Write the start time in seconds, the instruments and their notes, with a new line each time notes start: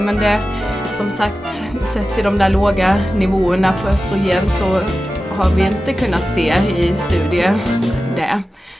Already playing: saxophone section C4 G4 B4 E5
0.01 muted upright bass stroke, open hi-hat
0.13 upright bass F#1, hollow-body jazz guitar F#2 E3 A#3 C#4, saxophone section A#4, kick, open hi-hat
0.17 saxophone section E4 C#5 F#5
0.32 saxophone section C#4 F#4 A#4 E5
0.40 hollow-body jazz guitar F#2 E3 A#3 C#4, grand piano A#3 C#4 E4 G#4, cross-stick, closed hi-hat
0.57 saxophone section C4 E4 G#4, trumpet section D4 A4 B4 F#5
0.61 saxophone section D#5
0.67 upright bass B1, hollow-body jazz guitar B2 F#3 A3 D4, grand piano A3 C#4 D4 F#4, kick, open hi-hat
0.72 saxophone section C#4 F#4 A4 E5
0.85 snare, ride
0.89 saxophone section D4 A4 B4 F#5
0.97 hollow-body jazz guitar B2 F#3 A3 D4
1.17 saxophone section B3 F4 G#4 D5
1.24 upright bass E2, hollow-body jazz guitar E3 G#3 D4 F4, kick, open hi-hat
1.42 trumpet section E4 G#4 D5 F5
1.52 hollow-body jazz guitar E3 G#3 D4 F4, grand piano G#3 B3 D4 F4, cross-stick, closed hi-hat
1.68 upright bass B1, open hi-hat
1.73 saxophone section G3 C4 E4 B4
1.80 upright bass A1, hollow-body jazz guitar A3 C4 G4 B4, trumpet section G4 B4 C5 A5, kick, open hi-hat
2.00 saxophone section G3 B3 E4 C5
2.08 hollow-body jazz guitar A3 C4 G4 B4, trumpet section G4 B4 C5 A5, closed hi-hat
2.25 upright bass G#1, saxophone section G3 C4 E4 B4, open hi-hat
2.35 upright bass E1, hollow-body jazz guitar A3 C4 G4 B4, kick, open hi-hat
2.53 saxophone section C4 G4 B4 D5, kick, ride
2.64 hollow-body jazz guitar A3 C4 G4 B4
2.80 grand piano G3 A#3 D4 E4, saxophone section C4 G4 B4 E5
2.90 upright bass E1, hollow-body jazz guitar E3 A#3 D4 G4, saxophone section A#3 E4 G4 C5, kick, open hi-hat
3.19 hollow-body jazz guitar E3 A#3 D4 G4, saxophone section G3 D4 E4 A#4, closed hi-hat
3.36 saxophone section G3 C#4 E4 A4, open hi-hat
3.45 upright bass A1, hollow-body jazz guitar A2 G3 C#4 E4, high tom
3.63 grand piano G3 A3 C#4 E4, trumpet section G4 C#5 E5 A5, mid tom
3.74 hollow-body jazz guitar A2 G3 C#4 E4, snare
3.83 upright bass C#2
3.92 upright bass D#2, kick, crash
3.96 saxophone section D4 A4 C5 F5
4.02 upright bass D2, hollow-body jazz guitar D3 A3 C4 F4, kick
4.24 saxophone section C4 F4 A4 E5
4.31 upright bass F2, hollow-body jazz guitar D3 A3 C4 F4, kick, snare, hi-hat pedal, ride
4.35 upright bass D2, saxophone section C4 F4 A4 D5
4.47 upright bass C2, trumpet section F4 C5 D5 A5, kick, crash
4.53 saxophone section A3 D4 F4 C5
4.57 upright bass E2, hollow-body jazz guitar D3 A3
4.61 hollow-body jazz guitar C4 F4
4.80 saxophone section D4 A4 C5 E5
4.86 upright bass D2, hollow-body jazz guitar D3 A3 C4 F4, grand piano F3 A3 C4 D4 E4, kick, snare, hi-hat pedal, ride
5.04 ride
5.08 saxophone section C4 F4 A4 D5
5.14 hollow-body jazz guitar F2 D#3 A3 D4, upright bass F2, kick, ride
5.19 saxophone section A3 D#4 G4 C5
5.36 saxophone section D#3 A3 C4 G4
5.43 upright bass D#2, hollow-body jazz guitar F2 D#3 A3 D4, grand piano D#3 A3 C4 D4 G4, saxophone section G3 A4, kick, snare, hi-hat pedal, ride
5.47 saxophone section C4 D#4
5.58 trumpet section D#4 A4 D5 G5, saxophone section A4
5.63 saxophone section G3 C4 D#4
5.70 hollow-body jazz guitar F2 D#3 A3 D4, upright bass F2, kick, ride
5.98 upright bass C2, hollow-body jazz guitar F2 D#3 A3 D4, kick, snare, hi-hat pedal, ride
6.15 saxophone section D4 A4 C5 F5, snare, ride
6.26 upright bass A#1, hollow-body jazz guitar A#3 D4 A4 C5
6.43 grand piano F3 A#3 C4 D4 A4
6.47 saxophone section C4 F4 A4 E5
6.53 upright bass C2, hollow-body jazz guitar A#3 D4 A4 C5, saxophone section C4 F4 A4 D5, kick, snare, hi-hat pedal, ride
6.70 saxophone section A3 D4 F4 C5, ride
6.81 upright bass D2, hollow-body jazz guitar A#3 D4 A4 C5, kick, ride
6.98 trumpet section D4 A#4 C5 A5, saxophone section D4 A4 C5 E5
7.09 upright bass F2, grand piano F3 A#3 C4 D4 A4, hollow-body jazz guitar A#3 D4 A4 C5, kick, snare, hi-hat pedal, ride
7.30 saxophone section C4 F4 A4 D5
7.37 upright bass G2, hollow-body jazz guitar G2 F3, grand piano G3 A#3 D4 F4 A4, saxophone section F4, kick, ride
7.41 saxophone section G3 D4 A#4, hollow-body jazz guitar A#3 D4
7.57 saxophone section A3 D4 F4 C5
7.65 hollow-body jazz guitar G2 F3 A#3, upright bass A#2, saxophone section A#3 F4 G4 D5, kick, snare, hi-hat pedal, ride
7.69 hollow-body jazz guitar D4
7.82 saxophone section A#3 E4 G4 C#5, snare, ride
7.93 upright bass C3, hollow-body jazz guitar C3 E3 A#3
7.97 hollow-body jazz guitar C#4
8.10 grand piano A#3 C4 C#4 E4 G4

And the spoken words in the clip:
Men det, som sagt, sett till de där låga nivåerna på östrogen så har vi inte kunnat se i studier Nej. det.